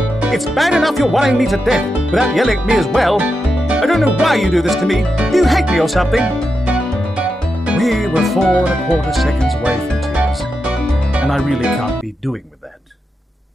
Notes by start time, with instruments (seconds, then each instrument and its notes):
Already playing: upright bass A1, steel-string acoustic guitar A2, five-string banjo A3 D4
0.10 five-string banjo D4
0.21 steel-string acoustic guitar D3 A3 D4 F#4, mandolin A3 F#4 D5 F#5, five-string banjo B4
0.34 five-string banjo D4, steel-string acoustic guitar D4 F#4
0.46 upright bass D2, steel-string acoustic guitar D3, five-string banjo A4
0.59 five-string banjo D4
0.71 steel-string acoustic guitar D3 A3 D4 F#4, mandolin A3 F#4 D5 F#5, five-string banjo B4
0.83 five-string banjo D4, steel-string acoustic guitar D4 F#4
0.96 upright bass A1, steel-string acoustic guitar B2, five-string banjo A4
1.09 five-string banjo D4
1.21 steel-string acoustic guitar A2, mandolin A3 F#4 D5 F#5, five-string banjo F#4
1.34 five-string banjo D4
1.46 upright bass G1, steel-string acoustic guitar G2, five-string banjo G3
1.59 five-string banjo B3
1.70 steel-string acoustic guitar D3 G3 B3 G4, five-string banjo G3, mandolin B3 G4 D5 A5
1.82 steel-string acoustic guitar B3 G4, five-string banjo D4
1.95 upright bass D2, steel-string acoustic guitar D3, five-string banjo A4
2.08 five-string banjo G4
2.20 steel-string acoustic guitar D3 G3 B3 G4, mandolin B3 G4 D5 A5, five-string banjo B4
2.32 steel-string acoustic guitar B3 G4, five-string banjo D4
2.44 upright bass G1, steel-string acoustic guitar G2, five-string banjo G4
2.58 five-string banjo B3
2.69 steel-string acoustic guitar D3 G3 B3 G4, mandolin B3 G4 D5 A5, five-string banjo A4
2.81 five-string banjo D3, steel-string acoustic guitar B3 G4
2.94 upright bass D2, steel-string acoustic guitar D3, five-string banjo B4
3.07 five-string banjo D4
3.19 steel-string acoustic guitar D3 G3 B3 G4, mandolin B3 G4 D5 A5, five-string banjo G4
3.32 five-string banjo B3
3.44 upright bass D2, steel-string acoustic guitar D3, five-string banjo A3
3.57 five-string banjo D4
3.68 steel-string acoustic guitar D3 A3 D4 F#4, mandolin A3 F#4 D5 F#5, five-string banjo A3
3.80 steel-string acoustic guitar D4 F#4, five-string banjo D4
3.94 upright bass A1, steel-string acoustic guitar A2, five-string banjo D4
4.07 five-string banjo A4
4.18 steel-string acoustic guitar D3 A3 D4 F#4, mandolin A3 F#4 D5 F#5, five-string banjo D5
4.30 steel-string acoustic guitar D4 F#4, five-string banjo B4
4.43 upright bass D2, steel-string acoustic guitar D3, five-string banjo A4
4.57 five-string banjo D4
4.68 steel-string acoustic guitar D3 A3 D4 F#4, mandolin A3 F#4 D5 F#5, five-string banjo D5
4.80 five-string banjo D4, steel-string acoustic guitar D4 F#4
4.93 upright bass A1, steel-string acoustic guitar A2, five-string banjo F#4
5.03 five-string banjo D4, mandolin D5 E5
5.17 steel-string acoustic guitar D3 A3 D4 F#4, mandolin A3 F#4 D5 F#5, five-string banjo D4
5.30 five-string banjo D4, steel-string acoustic guitar D4 F#4
5.43 upright bass D2, steel-string acoustic guitar D3, five-string banjo A3, mandolin F#5
5.56 five-string banjo D4
5.67 steel-string acoustic guitar D3 A3 D4 F#4, mandolin A3 F#4 D5 A5, five-string banjo D4
5.80 five-string banjo A3, steel-string acoustic guitar D4 F#4
5.92 upright bass G#1, steel-string acoustic guitar A2, five-string banjo D4, mandolin G#5
6.05 five-string banjo D4
6.16 upright bass A1, steel-string acoustic guitar D3 A3 D4 F#4, mandolin A3 F#4 D5 F#5 A5, five-string banjo A3
6.29 five-string banjo D4, steel-string acoustic guitar D4 F#4
6.42 upright bass B1, steel-string acoustic guitar B2, five-string banjo D4, mandolin E5
6.55 five-string banjo D4
6.66 steel-string acoustic guitar F#3 B3 D4 F#4, mandolin B3 F#4 D5 F#5, five-string banjo D4
6.80 five-string banjo B3
6.92 upright bass F#2, steel-string acoustic guitar G#2, five-string banjo D4
7.04 five-string banjo B3, mandolin D5
7.16 steel-string acoustic guitar F#2, mandolin B3 F#4 D5 F#5, five-string banjo D4
7.30 five-string banjo B3
7.42 steel-string acoustic guitar E2, upright bass E2, five-string banjo E4, mandolin E5
7.55 five-string banjo E4
7.66 steel-string acoustic guitar E3 G#3 B3 E4, mandolin B3 E4 B4 C#5 G#5, five-string banjo E4
7.79 five-string banjo G#3, steel-string acoustic guitar B3 E4
7.91 upright bass B1, steel-string acoustic guitar B2, five-string banjo E4, mandolin D5
8.04 five-string banjo G#3
8.16 steel-string acoustic guitar E3 G#3 B3 E4, mandolin B3 E4 B4 E5 G#5, five-string banjo E4
8.29 five-string banjo G#3, steel-string acoustic guitar B3 E4
8.41 upright bass C2, steel-string acoustic guitar C3, five-string banjo E4, mandolin F#5
8.54 five-string banjo G4
8.59 mandolin F#5
8.66 steel-string acoustic guitar E3 G3 C4 E4, mandolin C4 E4 C5 G5, five-string banjo E4
8.77 five-string banjo G3, steel-string acoustic guitar C4 E4
8.90 upright bass B1, steel-string acoustic guitar G2, five-string banjo G4
9.03 five-string banjo G3, mandolin F#5
9.15 upright bass C2, steel-string acoustic guitar E3 G3 C4 E4, mandolin C4 E4 C5 E5 G5, five-string banjo E4
9.28 five-string banjo G3, steel-string acoustic guitar C4 E4
9.40 upright bass D2, steel-string acoustic guitar D3, five-string banjo A3, mandolin F#5
9.54 five-string banjo D4
9.65 upright bass E2, steel-string acoustic guitar D3 A3 D4 F#4, mandolin A3 F#4 D5 A5, five-string banjo D4
9.78 five-string banjo A3, steel-string acoustic guitar D4 F#4
9.90 upright bass D2, steel-string acoustic guitar D3, five-string banjo D4, mandolin G#5
10.03 five-string banjo D4, mandolin G#5
10.14 upright bass C#2, steel-string acoustic guitar C#3, mandolin A3 F#4 D5 F#5 A5, five-string banjo A3
10.27 five-string banjo D4
10.40 upright bass B1, steel-string acoustic guitar B2, five-string banjo D4, mandolin B5
10.52 five-string banjo D4
10.64 upright bass B1, steel-string acoustic guitar F#3 B3 D4 F#4, mandolin B3 F#4 D5 F#5 D6, five-string banjo D4
10.77 five-string banjo B3, steel-string acoustic guitar D4 F#4
10.89 upright bass C#2, steel-string acoustic guitar G#2, five-string banjo D4, mandolin B5
11.01 five-string banjo B3, mandolin E5
11.13 upright bass D2, steel-string acoustic guitar F#2, mandolin B3 F#4 D5 F#5, five-string banjo D4
11.26 five-string banjo B3
11.38 steel-string acoustic guitar E2, upright bass E2, five-string banjo E4, mandolin D5
11.51 five-string banjo E4
11.62 steel-string acoustic guitar E3 G#3 B3 E4, mandolin B3 E4 B4 F#5 G#5, five-string banjo E4
11.76 five-string banjo G#3, steel-string acoustic guitar B3 E4
11.88 upright bass B1, steel-string acoustic guitar B2, five-string banjo E4, mandolin E5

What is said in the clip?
It's bad enough you're worrying me to death without yelling at me as well. I don't know why you do this to me. Do you hate me or something? We were four and a quarter seconds away from tears, and I really can't be doing with that.